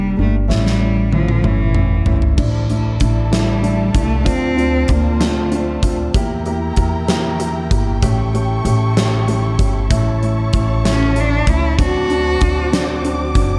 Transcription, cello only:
Already playing: G3
0.21 A3
0.52 G3
1.15 F3
1.47 E3
3.33 G3
3.96 A3
4.27 C4
4.91 A#3
5.23 A3
10.89 C#4
11.20 D4
11.49 E4
11.80 F#4

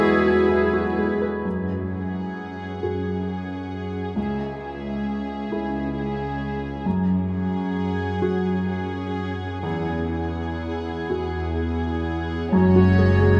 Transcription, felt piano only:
Already playing: E2 F#4 A4 B4
0.00 G#4
0.26 F#4
0.49 E4
0.73 F#4
0.98 G#3
1.21 B4
1.45 F#2
2.83 F#4 G#4
4.16 C#2
5.52 E4 G#4
6.86 F#2
8.22 F#4 G#4
9.63 E2
11.10 F#4 G#4
12.52 F#2
12.76 F#4
12.98 G#4
13.21 G#3

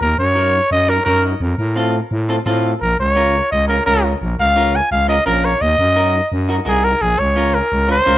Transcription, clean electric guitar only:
0.35 D#4 F#4 A#4
0.88 D#4 F#4 A#4
1.06 D#4 F#4 A#4
1.76 C4 F4 A4
2.29 C4 F4 A4
2.46 C4 F4 A4
3.16 C#4 F4 A#4
3.69 C#4 F4 A#4
3.86 C#4 F4 A#4
4.56 C#4 F4 A#4
5.08 C#4 F4 A#4
5.26 C#4 F4 A#4
5.96 D#4 F#4 A#4
6.49 D#4 F#4 A#4
6.65 D#4 F#4 A#4
7.36 C#4 F4 A#4
7.88 C#4 F4 A#4
8.06 C#4 F4 A#4

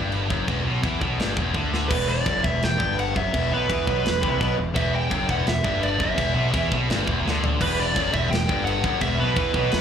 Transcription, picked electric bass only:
Already playing: G1
0.31 F#1
0.49 E1
0.65 B1
0.83 E2
1.01 B1
1.19 G1
1.37 E1
1.55 D2
1.90 E1
2.26 F#1
2.44 E1
2.63 E1
2.80 G1
3.16 F#1
3.34 E1
3.51 B1
3.70 E2
3.87 B1
4.05 E1
4.23 C2
4.41 B1
4.58 E1
4.76 E1
5.11 F#1
5.29 E1
5.45 E1
5.64 G1
6.00 F#1
6.18 E1
6.34 B1
6.54 E2
6.71 B1
6.89 G1
7.07 E1
7.24 D2
7.61 E1
7.96 F#1
8.14 E1
8.30 E1
8.49 G1
8.84 F#1
9.02 E1
9.19 B1
9.36 E2
9.53 B1
9.72 E1

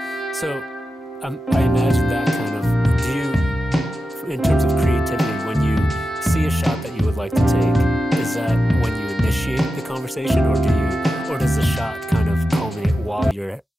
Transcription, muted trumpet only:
Already playing: G4
1.89 C5
2.64 A#4
4.83 A4
5.56 A4
7.75 C5
8.49 A#4
10.68 A4
11.41 G4
13.24 G4

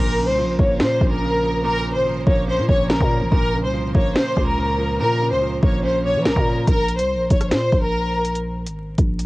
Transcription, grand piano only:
Already playing: A#2
0.17 C#3
0.38 F3
0.59 A#3
0.80 C#4
1.01 A#2
1.22 C#3
1.43 F3
1.64 A#2
1.85 C#3
2.06 F3
2.27 A#3
2.48 C#4
2.69 A#2
2.89 C#3
3.11 F3
3.32 A#2
3.53 C#3
3.74 F3
3.95 A#3
4.16 C#4
4.36 A#2
4.58 C#3
4.78 F3
5.00 A#2
5.21 C#3
5.42 F3
5.63 A#3
5.83 C#4
6.04 A#2
6.26 C#3
6.46 F3

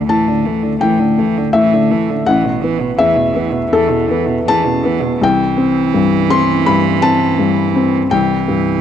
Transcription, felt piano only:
Already playing: D2 A3
0.09 A2 A5
0.46 A3
0.81 A2 G5
1.18 A3
1.53 A2 E5
1.92 A3
2.26 A1 F#5
2.64 B3
2.98 E2 E5
3.36 B3
3.73 E2 A4
4.11 B3
4.48 E2 A5
4.85 B3
5.21 C2 G5
5.57 C4
5.94 G2
6.30 C4 C6
6.66 G2 B5
7.02 C4 A5
7.39 G2
7.76 C4
8.11 C2 G5
8.48 G2

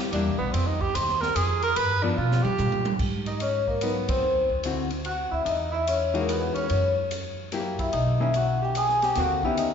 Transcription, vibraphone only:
3.29 D#5
3.43 C#5
3.71 A#4
3.84 B4
4.11 C5
5.06 F#5
5.34 E5
5.48 D#5
5.74 E5
5.90 C#5
6.17 A#4
6.32 B4
6.58 C#5
7.81 E5
7.94 D#5
8.22 E5
8.38 F#5
8.65 G5
8.78 G#5
9.03 G5
9.17 F#5
9.45 E5
9.58 D#5

